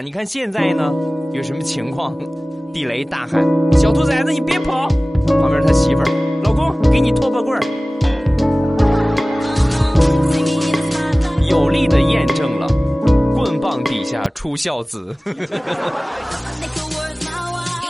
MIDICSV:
0, 0, Header, 1, 4, 480
1, 0, Start_track
1, 0, Key_signature, 4, "minor"
1, 0, Tempo, 779221
1, 373, Time_signature, 4, 2, 24, 8
1, 8784, End_track
2, 0, Start_track
2, 0, Title_t, "Synth keys"
2, 0, Program_c, 0, 88
2, 356, Note_on_c, 0, 52, 74
2, 363, Note_on_c, 0, 61, 68
2, 375, Note_on_c, 0, 63, 60
2, 384, Note_on_c, 0, 71, 75
2, 487, Control_c, 0, 64, 127
2, 1086, Note_off_c, 0, 52, 0
2, 1089, Note_off_c, 0, 61, 0
2, 1095, Note_off_c, 0, 63, 0
2, 1100, Note_off_c, 0, 71, 0
2, 2045, Note_on_c, 0, 52, 89
2, 2055, Note_on_c, 0, 61, 83
2, 2065, Note_on_c, 0, 63, 77
2, 2073, Note_on_c, 0, 71, 90
2, 2248, Note_off_c, 0, 52, 0
2, 2253, Note_off_c, 0, 61, 0
2, 2258, Note_off_c, 0, 63, 0
2, 2262, Note_off_c, 0, 71, 0
2, 2279, Note_on_c, 0, 52, 73
2, 2289, Note_on_c, 0, 61, 68
2, 2299, Note_on_c, 0, 63, 71
2, 2302, Control_c, 0, 64, 0
2, 2311, Note_on_c, 0, 71, 89
2, 2408, Control_c, 0, 64, 127
2, 3007, Note_off_c, 0, 52, 0
2, 3012, Note_off_c, 0, 61, 0
2, 3017, Note_off_c, 0, 63, 0
2, 3023, Note_off_c, 0, 71, 0
2, 3238, Note_on_c, 0, 52, 75
2, 3248, Note_on_c, 0, 61, 65
2, 3256, Note_on_c, 0, 63, 66
2, 3267, Note_on_c, 0, 73, 89
2, 3445, Note_off_c, 0, 52, 0
2, 3449, Note_off_c, 0, 61, 0
2, 3453, Note_off_c, 0, 63, 0
2, 3459, Note_off_c, 0, 73, 0
2, 3479, Note_on_c, 0, 52, 81
2, 3488, Note_on_c, 0, 61, 70
2, 3498, Note_on_c, 0, 63, 67
2, 3508, Note_on_c, 0, 71, 85
2, 4046, Note_off_c, 0, 52, 0
2, 4050, Note_off_c, 0, 61, 0
2, 4055, Note_off_c, 0, 63, 0
2, 4060, Note_off_c, 0, 71, 0
2, 4191, Note_on_c, 0, 57, 75
2, 4201, Note_on_c, 0, 61, 68
2, 4210, Note_on_c, 0, 63, 79
2, 4222, Control_c, 0, 64, 0
2, 4222, Note_on_c, 0, 71, 86
2, 4329, Control_c, 0, 64, 127
2, 4923, Note_off_c, 0, 57, 0
2, 4928, Note_off_c, 0, 61, 0
2, 4933, Note_off_c, 0, 63, 0
2, 4938, Note_off_c, 0, 71, 0
2, 5161, Note_on_c, 0, 57, 78
2, 5171, Note_on_c, 0, 61, 67
2, 5181, Note_on_c, 0, 63, 65
2, 5190, Note_on_c, 0, 69, 84
2, 5366, Note_off_c, 0, 57, 0
2, 5371, Note_off_c, 0, 61, 0
2, 5376, Note_off_c, 0, 63, 0
2, 5380, Note_off_c, 0, 69, 0
2, 5404, Note_on_c, 0, 57, 78
2, 5414, Note_on_c, 0, 61, 74
2, 5422, Note_on_c, 0, 63, 67
2, 5433, Note_on_c, 0, 68, 85
2, 5968, Note_off_c, 0, 57, 0
2, 5973, Note_off_c, 0, 61, 0
2, 5977, Note_off_c, 0, 63, 0
2, 5983, Note_off_c, 0, 68, 0
2, 6125, Note_on_c, 0, 52, 83
2, 6135, Note_on_c, 0, 61, 70
2, 6141, Control_c, 0, 64, 0
2, 6143, Note_on_c, 0, 63, 72
2, 6153, Note_on_c, 0, 71, 93
2, 6234, Control_c, 0, 64, 127
2, 6850, Note_off_c, 0, 52, 0
2, 6855, Note_off_c, 0, 61, 0
2, 6859, Note_off_c, 0, 63, 0
2, 6864, Note_off_c, 0, 71, 0
2, 7069, Note_on_c, 0, 52, 73
2, 7078, Note_on_c, 0, 61, 74
2, 7089, Note_on_c, 0, 63, 68
2, 7097, Note_on_c, 0, 71, 87
2, 7280, Note_off_c, 0, 52, 0
2, 7285, Note_off_c, 0, 61, 0
2, 7290, Note_off_c, 0, 63, 0
2, 7294, Note_off_c, 0, 71, 0
2, 7315, Note_on_c, 0, 52, 76
2, 7326, Note_on_c, 0, 61, 68
2, 7334, Note_on_c, 0, 63, 59
2, 7347, Note_on_c, 0, 73, 82
2, 7884, Note_off_c, 0, 52, 0
2, 7889, Note_off_c, 0, 61, 0
2, 7893, Note_off_c, 0, 63, 0
2, 7900, Note_off_c, 0, 73, 0
2, 8025, Note_on_c, 0, 57, 76
2, 8033, Note_on_c, 0, 61, 73
2, 8042, Note_on_c, 0, 63, 74
2, 8053, Note_on_c, 0, 71, 84
2, 8062, Control_c, 0, 64, 0
2, 8163, Control_c, 0, 64, 127
2, 8760, Note_off_c, 0, 57, 0
2, 8764, Note_off_c, 0, 61, 0
2, 8769, Note_off_c, 0, 63, 0
2, 8774, Note_off_c, 0, 71, 0
2, 8784, End_track
3, 0, Start_track
3, 0, Title_t, "Fingered electric bass"
3, 0, Program_c, 1, 33
3, 2295, Note_on_c, 1, 37, 109
3, 2509, Note_off_c, 1, 37, 0
3, 3174, Note_on_c, 1, 32, 86
3, 3461, Note_off_c, 1, 32, 0
3, 3503, Note_on_c, 1, 35, 81
3, 3713, Note_off_c, 1, 35, 0
3, 3982, Note_on_c, 1, 37, 89
3, 4119, Note_off_c, 1, 37, 0
3, 4213, Note_on_c, 1, 35, 107
3, 4428, Note_off_c, 1, 35, 0
3, 5094, Note_on_c, 1, 30, 84
3, 5380, Note_off_c, 1, 30, 0
3, 5420, Note_on_c, 1, 33, 85
3, 5631, Note_off_c, 1, 33, 0
3, 5903, Note_on_c, 1, 35, 92
3, 6039, Note_off_c, 1, 35, 0
3, 6133, Note_on_c, 1, 37, 112
3, 6348, Note_off_c, 1, 37, 0
3, 7013, Note_on_c, 1, 32, 81
3, 7300, Note_off_c, 1, 32, 0
3, 7341, Note_on_c, 1, 35, 86
3, 7552, Note_off_c, 1, 35, 0
3, 7822, Note_on_c, 1, 37, 98
3, 7959, Note_off_c, 1, 37, 0
3, 8053, Note_on_c, 1, 35, 101
3, 8268, Note_off_c, 1, 35, 0
3, 8784, End_track
4, 0, Start_track
4, 0, Title_t, "Drums"
4, 2292, Note_on_c, 9, 36, 103
4, 2297, Note_on_c, 9, 42, 63
4, 2354, Note_off_c, 9, 36, 0
4, 2359, Note_off_c, 9, 42, 0
4, 2530, Note_on_c, 9, 42, 58
4, 2591, Note_off_c, 9, 42, 0
4, 2779, Note_on_c, 9, 37, 125
4, 2785, Note_on_c, 9, 42, 77
4, 2841, Note_off_c, 9, 37, 0
4, 2847, Note_off_c, 9, 42, 0
4, 3017, Note_on_c, 9, 42, 53
4, 3020, Note_on_c, 9, 36, 93
4, 3079, Note_off_c, 9, 42, 0
4, 3082, Note_off_c, 9, 36, 0
4, 3172, Note_on_c, 9, 36, 80
4, 3233, Note_off_c, 9, 36, 0
4, 3250, Note_on_c, 9, 42, 77
4, 3312, Note_off_c, 9, 42, 0
4, 3496, Note_on_c, 9, 42, 59
4, 3499, Note_on_c, 9, 36, 85
4, 3558, Note_off_c, 9, 42, 0
4, 3561, Note_off_c, 9, 36, 0
4, 3728, Note_on_c, 9, 42, 90
4, 3737, Note_on_c, 9, 37, 106
4, 3790, Note_off_c, 9, 42, 0
4, 3798, Note_off_c, 9, 37, 0
4, 3972, Note_on_c, 9, 42, 64
4, 3981, Note_on_c, 9, 36, 81
4, 4033, Note_off_c, 9, 42, 0
4, 4042, Note_off_c, 9, 36, 0
4, 4211, Note_on_c, 9, 36, 114
4, 4215, Note_on_c, 9, 42, 63
4, 4272, Note_off_c, 9, 36, 0
4, 4276, Note_off_c, 9, 42, 0
4, 4446, Note_on_c, 9, 42, 60
4, 4508, Note_off_c, 9, 42, 0
4, 4692, Note_on_c, 9, 37, 110
4, 4698, Note_on_c, 9, 42, 76
4, 4754, Note_off_c, 9, 37, 0
4, 4760, Note_off_c, 9, 42, 0
4, 4933, Note_on_c, 9, 42, 61
4, 4938, Note_on_c, 9, 36, 90
4, 4995, Note_off_c, 9, 42, 0
4, 5000, Note_off_c, 9, 36, 0
4, 5090, Note_on_c, 9, 36, 85
4, 5152, Note_off_c, 9, 36, 0
4, 5166, Note_on_c, 9, 42, 77
4, 5228, Note_off_c, 9, 42, 0
4, 5414, Note_on_c, 9, 42, 61
4, 5419, Note_on_c, 9, 36, 83
4, 5476, Note_off_c, 9, 42, 0
4, 5480, Note_off_c, 9, 36, 0
4, 5647, Note_on_c, 9, 42, 82
4, 5656, Note_on_c, 9, 37, 97
4, 5709, Note_off_c, 9, 42, 0
4, 5717, Note_off_c, 9, 37, 0
4, 5889, Note_on_c, 9, 42, 54
4, 5900, Note_on_c, 9, 36, 82
4, 5951, Note_off_c, 9, 42, 0
4, 5962, Note_off_c, 9, 36, 0
4, 6043, Note_on_c, 9, 36, 74
4, 6105, Note_off_c, 9, 36, 0
4, 6131, Note_on_c, 9, 36, 103
4, 6135, Note_on_c, 9, 42, 67
4, 6192, Note_off_c, 9, 36, 0
4, 6197, Note_off_c, 9, 42, 0
4, 6369, Note_on_c, 9, 42, 60
4, 6430, Note_off_c, 9, 42, 0
4, 6614, Note_on_c, 9, 37, 121
4, 6620, Note_on_c, 9, 42, 76
4, 6676, Note_off_c, 9, 37, 0
4, 6682, Note_off_c, 9, 42, 0
4, 6853, Note_on_c, 9, 42, 54
4, 6858, Note_on_c, 9, 36, 96
4, 6915, Note_off_c, 9, 42, 0
4, 6920, Note_off_c, 9, 36, 0
4, 7010, Note_on_c, 9, 36, 78
4, 7071, Note_off_c, 9, 36, 0
4, 7087, Note_on_c, 9, 42, 75
4, 7149, Note_off_c, 9, 42, 0
4, 7334, Note_on_c, 9, 42, 63
4, 7338, Note_on_c, 9, 36, 79
4, 7395, Note_off_c, 9, 42, 0
4, 7400, Note_off_c, 9, 36, 0
4, 7565, Note_on_c, 9, 42, 87
4, 7574, Note_on_c, 9, 37, 105
4, 7627, Note_off_c, 9, 42, 0
4, 7636, Note_off_c, 9, 37, 0
4, 7813, Note_on_c, 9, 42, 58
4, 7821, Note_on_c, 9, 36, 84
4, 7875, Note_off_c, 9, 42, 0
4, 7882, Note_off_c, 9, 36, 0
4, 8051, Note_on_c, 9, 36, 109
4, 8056, Note_on_c, 9, 42, 57
4, 8113, Note_off_c, 9, 36, 0
4, 8118, Note_off_c, 9, 42, 0
4, 8289, Note_on_c, 9, 42, 64
4, 8351, Note_off_c, 9, 42, 0
4, 8447, Note_on_c, 9, 42, 48
4, 8509, Note_off_c, 9, 42, 0
4, 8536, Note_on_c, 9, 37, 118
4, 8542, Note_on_c, 9, 42, 79
4, 8598, Note_off_c, 9, 37, 0
4, 8604, Note_off_c, 9, 42, 0
4, 8784, End_track
0, 0, End_of_file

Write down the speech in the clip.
你看现在呢，有什么情况？地雷大喊：“小兔崽子，你别跑！”旁边他媳妇儿：“老公，给你拖把棍儿。”有力的验证了，棍棒底下出孝子。